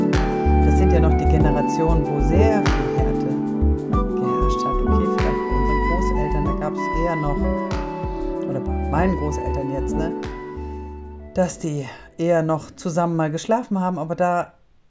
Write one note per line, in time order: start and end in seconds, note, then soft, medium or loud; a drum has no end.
0.00 3.89 D3 medium
0.00 1.37 F#3 medium
0.00 1.37 A3 medium
0.00 1.38 A3 medium
0.00 3.89 B3 medium
0.00 1.39 D4 medium
0.00 1.36 E4 medium
0.00 1.43 F#4 medium
0.00 0.13 A4 medium
0.00 1.39 A4 loud
0.00 1.43 B4 medium
0.14 1.05 G5 loud
0.14 kick loud
0.14 clap medium
0.14 shaker medium
0.30 0.39 F#4 medium
0.30 shaker medium
0.45 1.16 D2 loud
0.45 0.60 D4 medium
0.62 shaker medium
0.77 0.92 F#4 medium
0.77 shaker medium
0.94 1.08 A4 medium
0.94 shaker medium
1.09 1.38 F#5 medium
1.25 1.35 D2 loud
1.25 1.33 F#4 medium
1.25 shaker medium
1.37 2.29 A3 medium
1.37 3.90 A3 medium
1.37 2.31 D4 medium
1.37 kick loud
1.41 1.55 D4 medium
1.41 2.32 G4 medium
1.41 2.33 B4 medium
1.41 2.00 A5 loud
1.41 shaker medium
1.57 shaker soft
1.72 1.87 E4 loud
1.88 1.98 A1 medium
1.88 2.03 G4 medium
1.88 shaker medium
2.04 3.26 G5 medium
2.04 shaker medium
2.20 2.30 G1 medium
2.20 2.28 E4 medium
2.20 shaker medium
2.31 2.46 E2 medium
2.31 3.87 A3 medium
2.31 3.89 D4 medium
2.36 2.50 D4 medium
2.36 3.90 G4 medium
2.36 3.91 A4 loud
2.52 shaker medium
2.66 2.81 E4 loud
2.66 kick loud
2.66 clap medium
2.66 shaker medium
2.83 2.98 G4 medium
2.83 shaker soft
2.98 kick loud
3.15 3.23 E4 medium
3.15 shaker medium
3.30 3.44 D4 medium
3.30 shaker medium
3.47 shaker medium
3.62 3.72 D2 medium
3.62 3.76 E4 medium
3.77 3.92 G4 medium
3.77 shaker medium
3.89 4.82 A3 medium
3.89 6.43 B3 medium
3.89 4.08 D4 medium
3.89 4.84 F#5 medium
3.89 kick loud
3.89 shaker medium
3.93 4.85 G3 medium
3.93 6.43 A3 medium
3.93 4.86 B4 medium
3.93 4.00 D6 loud
4.09 4.23 F#4 loud
4.09 shaker soft
4.24 4.39 F#4 medium
4.24 4.84 C#6 loud
4.41 4.51 G1 loud
4.41 4.55 G4 medium
4.41 shaker medium
4.57 shaker medium
4.72 4.83 D1 medium
4.72 4.81 F#4 medium
4.72 shaker medium
4.84 4.99 D2 medium
4.84 6.40 A3 medium
4.84 5.02 D4 medium
4.84 6.41 F#5 medium
4.88 6.41 G3 medium
4.88 6.44 A4 loud
4.88 5.22 C#6 loud
5.04 5.18 F#4 loud
5.04 shaker medium
5.19 5.34 F#4 loud
5.19 6.14 B5 loud
5.19 kick loud
5.19 clap medium
5.19 shaker medium
5.35 5.50 G4 medium
5.35 shaker medium
5.51 6.22 G1 loud
5.67 5.75 F#4 medium
5.67 shaker medium
5.83 5.97 D4 medium
5.83 shaker medium
5.99 6.13 F#4 loud
5.99 shaker medium
6.14 6.29 F#4 medium
6.14 6.44 A5 loud
6.30 6.41 G1 medium
6.30 6.45 G4 medium
6.30 shaker medium
6.42 8.96 E3 medium
6.42 7.35 G3 medium
6.42 8.96 G3 medium
6.42 8.96 D4 medium
6.42 7.36 E4 medium
6.42 8.96 E4 medium
6.42 6.53 C#6 loud
6.42 kick loud
6.42 shaker medium
6.47 7.37 F#4 medium
6.47 7.39 D5 medium
6.62 6.70 E4 medium
6.62 shaker soft
6.77 6.92 D4 medium
6.77 7.36 B5 loud
6.93 7.04 E1 loud
6.93 7.07 E4 loud
6.93 shaker medium
7.09 7.23 E4 loud
7.09 shaker medium
7.25 7.35 D1 loud
7.25 7.40 F#4 medium
7.25 shaker medium
7.36 8.93 G3 loud
7.36 8.94 E4 medium
7.40 7.51 B1 medium
7.40 8.95 F#4 medium
7.40 8.96 C#5 loud
7.40 7.70 B5 loud
7.57 7.65 E4 medium
7.57 shaker medium
7.71 7.87 D4 medium
7.71 8.36 A5 loud
7.71 kick loud
7.71 clap medium
7.71 shaker medium
7.88 8.02 E4 loud
7.88 shaker soft
8.03 8.18 E4 loud
8.03 kick loud
8.20 8.30 D1 loud
8.20 8.35 F#4 medium
8.20 shaker medium
8.35 shaker medium
8.51 8.60 E4 medium
8.51 shaker soft
8.66 9.38 D2 medium
8.66 8.81 D4 medium
8.66 9.00 G5 loud
8.83 8.97 E4 loud
8.83 shaker medium
8.94 9.87 A3 medium
8.94 9.89 D4 medium
8.94 9.13 F#4 loud
8.94 kick loud
8.94 shaker medium
8.98 14.00 D3 medium
8.98 14.00 A3 medium
8.98 11.49 B3 medium
8.98 11.49 F#4 loud
8.98 9.90 F#4 medium
8.98 9.91 B4 medium
8.98 9.30 B5 loud
9.14 9.29 A4 medium
9.14 shaker soft
9.30 9.89 A5 loud
9.46 9.56 D2 loud
9.46 9.54 F#4 medium
9.46 shaker medium
9.61 9.76 D4 medium
9.61 shaker medium
9.77 9.88 B1 medium
9.77 9.91 F#4 loud
9.77 shaker medium
9.89 11.45 A3 medium
9.89 11.46 D4 medium
9.93 10.04 A1 medium
9.93 10.07 F#4 loud
9.93 11.48 F#4 medium
9.93 11.49 A4 loud
9.93 10.27 A5 medium
10.09 10.24 A4 medium
10.09 shaker medium
10.24 10.56 B5 loud
10.24 kick loud
10.24 clap medium
10.24 shaker medium
10.41 10.49 F#4 medium
10.41 shaker soft
10.56 11.27 D2 loud
10.56 10.71 D4 medium
10.56 11.21 A5 loud
10.72 10.86 F#4 loud
10.72 shaker medium
10.88 11.02 F#4 loud
10.88 shaker medium
11.04 11.19 A4 medium
11.04 shaker medium
11.20 13.40 E5 medium
11.35 11.46 D2 loud
11.35 11.44 F#4 medium
11.35 shaker medium
11.47 12.40 A3 medium
11.47 12.41 D4 medium
11.47 14.01 G4 medium
11.47 kick loud
11.47 shaker medium
11.51 14.01 B3 medium
11.51 11.66 D4 medium
11.51 12.43 G4 medium
11.51 12.44 B4 medium
11.67 11.81 E4 loud
11.67 shaker soft
11.82 11.97 E4 medium
11.99 12.09 A1 loud
11.99 12.13 G4 medium
11.99 shaker medium
12.15 shaker medium
12.30 12.41 G1 medium
12.30 12.38 E4 medium
12.30 shaker soft
12.42 12.56 E2 loud
12.42 13.98 A3 medium
12.42 13.99 D4 medium
12.42 12.60 D4 medium
12.47 14.00 G4 medium
12.47 14.02 A4 loud
12.62 12.76 E4 loud
12.62 shaker medium
12.77 12.92 E4 loud
12.77 kick loud
12.77 clap medium
12.77 shaker medium
12.94 13.08 G4 medium
12.94 shaker soft
13.09 13.80 A1 medium
13.09 kick loud
13.25 13.33 E4 medium
13.25 shaker medium
13.41 13.55 D4 medium
13.41 shaker medium
13.56 13.70 E4 loud
13.72 13.86 E4 loud
13.72 kick medium
13.88 13.98 A1 loud
13.88 14.03 G4 medium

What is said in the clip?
Das sind ja noch die Generationen, wo sehr viel Härte geherrscht hat. Okay, vielleicht bei unseren Großeltern, da gab es eher noch oder bei meinen Großeltern jetzt, ne, dass die eher noch zusammen mal geschlafen haben, aber da